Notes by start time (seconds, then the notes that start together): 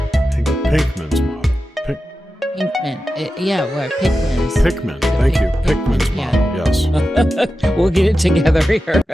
0.14 C#2 E5, kick, closed hi-hat
0.32 closed hi-hat
0.46 B3 C#4 E4 G#4 B4, snare, closed hi-hat
0.64 B1 E5
0.79 snare, clap, closed hi-hat
0.97 closed hi-hat
1.11 C#2 B3 C#4 E4 G#4 B4, closed hi-hat
1.44 kick, snare, riser
1.77 D#5
2.42 C#5
2.60 D#5
2.75 F#5
3.07 D#5
3.58 C#5
3.91 C#5
4.05 E1 G#3 B3 E4 G#4 E5, kick, closed hi-hat, crash, high bongo
4.23 high bongo
4.37 E4 G#4 B4, high bongo
4.55 E1 G#3 B3 E4 G#4 D#5, kick
4.70 closed hi-hat
4.88 muted nylon-string guitar stroke
5.02 B1 E4 G#4 B4 E5, snare, clap, low bongo
5.21 kick
5.35 E1 E5, kick, closed hi-hat, high bongo
5.54 high bongo
5.68 G#3 B3 E4 G#4 B4, snare, high bongo
5.86 F#1, high bongo
6.00 cross-stick, snare, clap, closed hi-hat
6.33 G#1 G#3 B3 E4 G#4 B4 D#5, kick, low bongo
6.65 D#2 A#3 C#4 D#4 F#4 D#5, kick, closed hi-hat, high bongo
6.84 high bongo
6.98 C#4 F#4 A#4, high bongo
7.16 D#2 A#3 C#4 D#4 F#4 C#5
7.31 closed hi-hat
7.49 muted nylon-string guitar stroke
7.63 A#1 C#4 F#4 A#4 D#5, kick, low bongo
7.96 D#2, closed hi-hat, high bongo
8.14 high bongo
8.29 A#3 C#4 D#4 F#4 A#4, high bongo
8.47 C#2, kick, high bongo
8.61 cross-stick, snare, clap, closed hi-hat
8.94 D#2 A#3 C#4 D#4 F#4 A#4 D#5, low bongo